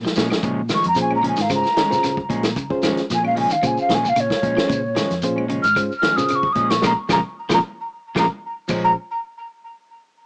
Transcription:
0.04 F3, snare, shekere
0.15 A#2 F3 G#3 C#4, snare, shekere
0.30 F3 G#3 C#4, snare, claves, shekere
0.43 A#2 C#3 F3 G#3 C#4, kick, closed hi-hat, shekere
0.69 D#3 F3 G#3, muted clean electric guitar stroke, snare, closed hi-hat, claves, shekere
0.74 C#6
0.82 F2, closed hi-hat, shekere
0.88 A#5
0.95 A#2 F3 C#4 F4 G#4 C5, closed hi-hat, shekere
1.01 G#5
1.10 G#3 C#4, claves
1.15 A#5
1.23 C#3 F3 G#3 C#4, closed hi-hat
1.28 G#5
1.36 G#2 D#3, snare, closed hi-hat, shekere
1.41 F5
1.49 C#3 C#4 F4 G#4 C5, kick, snare, closed hi-hat, claves, shekere
1.55 A#5
1.64 snare, shekere
1.77 D#3 G#3 C#4, snare, closed hi-hat, shekere
1.90 C#3 C#4 F4 G#4 C5, snare, shekere
2.03 C#3, snare, closed hi-hat, claves, shekere
2.17 kick
2.29 A#2 F3 G#3 C#4, kick, closed hi-hat, shekere
2.43 F3, snare, closed hi-hat, claves, shekere
2.56 C#3, kick, closed hi-hat, shekere
2.70 C#4 F4 G#4 C5, kick
2.83 D#3 F3 G#3 C#4, snare, closed hi-hat, claves, shekere
2.97 snare, closed hi-hat, shekere
3.10 A#2 F3 G#5, snare, closed hi-hat, shekere
3.23 G#3 C#4 F5, claves
3.35 C#3 F3 G#3 C#4 G#5, open hi-hat
3.50 D#3 F5, closed hi-hat, shekere
3.62 A#2 C#3 C#4 F4 G#4 C5, kick, closed hi-hat, claves, shekere
3.67 G#5
3.78 F5, shekere
3.89 A#2 D#3 F3 G#3 C#4, snare, closed hi-hat, shekere
3.94 G#5
4.05 C#3 F5, shekere
4.16 A#2 C#3, closed hi-hat, claves, shekere
4.20 C#5
4.30 kick, snare
4.42 A#2 F3 G#3 C#4, kick, closed hi-hat, shekere
4.57 F3 G#3 C#4 F4 G#4 C5, snare, claves, shekere
4.69 A#2 C#3, kick, closed hi-hat, shekere
4.95 D#3 F3 G#3 C#4, snare, closed hi-hat, claves, shekere
5.11 F2, snare, closed hi-hat, shekere
5.22 A#2 F3 C#4 F4 G#4 C5, closed hi-hat, shekere
5.36 G#3 C#4, claves
5.48 C#3 F3 G#3 C#4, closed hi-hat
5.62 G#2 D#3 F6, closed hi-hat, shekere
5.76 C#4 F4 G#4 C5, muted clean electric guitar stroke, kick, closed hi-hat, claves, shekere
5.92 shekere
5.98 F6
6.02 D#3 F3 G#3 C#4, snare, closed hi-hat, shekere
6.16 C#3 C#4 F4 G#4 C5 D#6, snare, shekere
6.28 C#3, closed hi-hat, claves, shekere
6.35 C#6
6.43 kick
6.52 A#2 F3 G#3 D#6, kick, closed hi-hat
6.57 C#4, shekere
6.70 F3 C#6, snare, closed hi-hat, claves, shekere
6.82 A#1 A#2 C#3 F3 G#3 A#3 F4 G#4 A#4, kick, snare, claves, shekere
6.86 A#5
7.09 A#1 A#2 C#3 F3 G#3 A#3 F4 G#4 A#4 A#5, kick, snare, claves, shekere
7.49 A#1 A#2 C#3 F3 G#3 A#3 F4 G#4 A#4, kick, snare, claves, shekere
7.54 A#5
8.15 A#1 A#2 C#3 F3 G#3 A#3 F4 G#4 A#4 A#5, kick, snare, claves, shekere
8.68 A#1 A#2 F3 G#3 C#4 F4 G#4 C5, kick, crash, claves, shekere
8.84 A#5

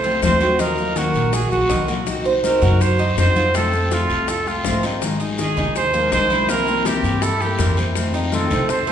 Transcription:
Already playing: C2 C5
0.03 A3 C4 F4, high conga, maracas
0.22 D#2 C3 F3 A3 C4 F4 C5, high bongo, low bongo, high conga, short guiro, maracas
0.41 A3 C4 F4 F#4, high bongo, high conga, short guiro, maracas
0.59 D#3 F#3 A#3 D#4 F4 A#4, high bongo, high conga, long guiro, maracas
0.77 F#3 A#3 F4, high bongo, high conga, maracas
0.95 D#3 F#3 A#3 F#4 A#4, high bongo, high conga, short guiro, maracas
1.14 A#1, high conga, short guiro, maracas
1.32 F#4 G#4, muted steel-string acoustic guitar stroke, high bongo, high conga, long guiro, maracas
1.51 A#1 F#3 A#3 F4 F#4, high bongo, high conga, maracas
1.69 C2 D#3 F#3 A#3 F4 D#5, high bongo, low bongo, high conga, short guiro, maracas
1.88 F#3 A#3 F4 F#4, high bongo, short guiro, maracas
2.06 C4 D#4 F#4, high bongo, high conga, long guiro, maracas
2.25 D#4 F#4 C5, high bongo, high conga, maracas
2.43 C4 D#4 F#4 A#4, high bongo, high conga, short guiro, maracas
2.62 F#2 F#4, high bongo, high conga, low conga, short guiro, maracas
2.81 C5, muted steel-string acoustic guitar stroke, high bongo, high conga, long guiro, maracas
2.99 D#4 F#4, high conga, maracas
3.17 F2 C4 D#4 F#4 C5, high bongo, low bongo, high conga, short guiro, maracas
3.36 D#4 F4 F#4, high bongo, high conga, short guiro, maracas
3.54 C3 F3 A3 C4 F4 A4, high bongo, high conga, long guiro, maracas
3.73 A3 C4 F4, high bongo, high conga, maracas
3.91 C3 F3 A3 C4 F4 A4, high bongo, high conga, short guiro, maracas
4.09 C2, high conga, short guiro, maracas
4.28 F4 A4, muted steel-string acoustic guitar stroke, high bongo, high conga, long guiro, maracas
4.46 A3 C4 F4, high bongo, high conga, maracas
4.65 G#1 C3 F3 A3 C4 F4 C5, high bongo, low bongo, high conga, short guiro, maracas
4.83 A3 C4 D#4 F4, high bongo, short guiro, maracas
5.02 D#3 G#3 D#4 G#4, high bongo, high conga, long guiro, maracas
5.20 G#3 D#4 G#4, high bongo, high conga, maracas
5.38 D#3 G#3 D#4 G#4, high bongo, high conga, short guiro, maracas
5.57 D#2 D#4, high bongo, high conga, low conga, short guiro, maracas
5.75 C5, muted steel-string acoustic guitar stroke, high bongo, high conga, long guiro, maracas
5.94 G#3 A#3 D#4 G#4, high conga, maracas
6.12 C2 D#3 G#3 D#4 G#4 C5, high bongo, low bongo, high conga, short guiro, maracas
6.30 G#3 D#4 E4 G#4, high bongo, high conga, short guiro, maracas
6.49 C3 E3 A#3 C4 E4 A#4, high bongo, high conga, maracas
6.67 A#3 C4 E4, high bongo, high conga, maracas
6.85 C3 E3 A#3 C4 E4 G4, high bongo, high conga, short guiro, maracas
7.03 G2, high conga, short guiro, maracas
7.22 E4 A4, muted steel-string acoustic guitar stroke, high bongo, high conga, long guiro, maracas
7.40 A#3 C4 E4 G4, high bongo, high conga, maracas
7.59 F2 C3 E3 A#3 C4 E4 A#4, high bongo, low bongo, high conga, short guiro, maracas
7.77 A#3 C4 E4, high bongo, short guiro, maracas
7.95 C3 D#3 A3 C4 F4, high bongo, high conga, long guiro, maracas
8.13 A3 C4 D#4 F4, high bongo, high conga, maracas
8.32 C3 D#3 A3 C4 F4 A4, high bongo, high conga, short guiro, maracas
8.50 C2 C4, high bongo, high conga, low conga, short guiro, maracas
8.69 C5, muted steel-string acoustic guitar stroke, high bongo, high conga, long guiro, maracas
8.87 A3 C4 F4, high conga, maracas

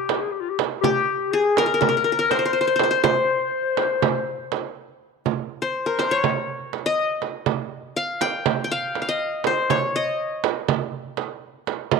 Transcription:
Already playing: G4
0.09 frame drum
0.21 G#4
0.32 G4
0.40 F4
0.50 G4
0.59 frame drum
0.81 G4, frame drum
1.31 G#4
1.56 A#4, frame drum
1.66 A#4
1.74 A#4
1.81 A#4, frame drum
1.89 A#4
1.97 A#4
2.04 A#4
2.12 A#4
2.19 A#4
2.30 C5, frame drum
2.39 C5
2.46 C5
2.53 C5
2.61 C5
2.67 C5
2.76 C5, frame drum
2.83 C5
2.91 C5
3.04 C5, frame drum
3.77 frame drum
4.02 frame drum
4.52 frame drum
5.26 frame drum
5.62 C5
5.86 A#4
5.99 C5, frame drum
6.11 C#5
6.24 frame drum
6.73 frame drum
6.86 D#5
7.22 frame drum
7.46 frame drum
7.96 F5
8.21 G5, frame drum
8.46 frame drum
8.64 G5
8.71 F5
8.95 frame drum
9.02 F5
9.09 D#5
9.44 C5, frame drum
9.70 C#5, frame drum
9.96 D#5
10.44 frame drum
10.68 frame drum
11.17 frame drum
11.67 frame drum
11.91 frame drum

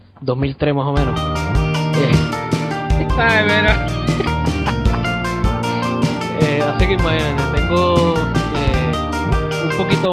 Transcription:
0.97 D#2 D4 G4, kick, closed hi-hat
1.16 D#2 G4 D#5, closed hi-hat
1.35 A#3 A#4, closed hi-hat
1.55 D#3 G4, kick, closed hi-hat
1.74 D4 A#4, closed hi-hat
1.93 A#2 G4 C5, snare, closed hi-hat
2.13 D4 A#4, snare, closed hi-hat
2.32 A#3 A4, closed hi-hat
2.52 D#2 D4, snare, closed hi-hat
2.71 G4, closed hi-hat
2.89 D#2 D4, kick, closed hi-hat
3.09 D2 G4 C5, kick, closed hi-hat
3.29 G2 A#3, closed hi-hat
3.49 D#3 G4 A#4, closed hi-hat
3.68 A#1 D4 F5, kick, snare, closed hi-hat
3.88 A#2 G4 D#5, closed hi-hat
4.07 D4, snare, closed hi-hat
4.27 D#2 A#3 A#4, closed hi-hat
4.46 G2 G4, snare, closed hi-hat
4.66 C2 A2 A#4, closed hi-hat
4.85 A#1 A#2 F3 A3 D4 F4 A4, kick, closed hi-hat
5.05 A#1 F4 F5, closed hi-hat
5.24 A3 C5, closed hi-hat
5.44 A#2 F3 G4 A4, kick, closed hi-hat
5.63 D4 A#4, closed hi-hat
5.82 F2 G4 C5, closed hi-hat
6.02 D4 A#4, snare, closed hi-hat
6.21 A3 A4, closed hi-hat
6.41 A#2 D4, snare, closed hi-hat
6.60 F4 G4, closed hi-hat
6.79 A#1 A#2 D4, kick, closed hi-hat
6.99 A1 F4 C5, kick, snare, closed hi-hat
7.19 D2 A3, closed hi-hat
7.38 F3 G4 A#4, closed hi-hat
7.57 F2 D4 F5, kick, closed hi-hat
7.76 F2 G4 D5, closed hi-hat
7.96 D4, snare, closed hi-hat
8.16 A#1 A3 A#4, closed hi-hat
8.35 A#2 D4 G4, snare, closed hi-hat
8.54 A#1 F4 A4, snare
8.67 kick
8.74 D#2 D4 G4, kick, closed hi-hat
8.93 D#2 G4 D#5, closed hi-hat
9.12 A#3 A#4, closed hi-hat
9.32 D#3 G4, kick, closed hi-hat
9.51 D4 A#4, closed hi-hat
9.70 A#2 G4 C5, closed hi-hat
9.90 D4 A#4, snare, closed hi-hat

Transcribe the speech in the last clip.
2003 más o menos. Eh. Ay, mira. Eh, así que imagínate, tengo eh, un poquito